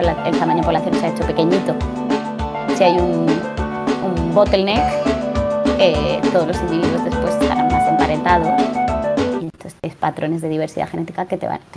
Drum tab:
CC |--------|--------|--------|------x-|
HH |x-x-xxxx|x-x-xxxx|x-x-xxxx|x-x-xx--|
SD |--o---o-|--o---o-|--o---o-|--o-----|
BD |o---o---|o---o---|o---o---|o---o-o-|

CC |x-------|--------|--------|--------|
HH |-xxxxxxx|xxxxxxxx|xxxxxxxx|xxxxxxxx|
SD |--o---o-|--o---o-|--o---o-|--o---o-|
BD |o---o---|o---o---|o---o---|o---o---|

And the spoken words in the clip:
el tamaño de población se ha hecho pequeñito. Si hay un, un bottleneck, eh, todos los individuos después estarán más emparentados. Entonces es patrones de diversidad genética que, te van,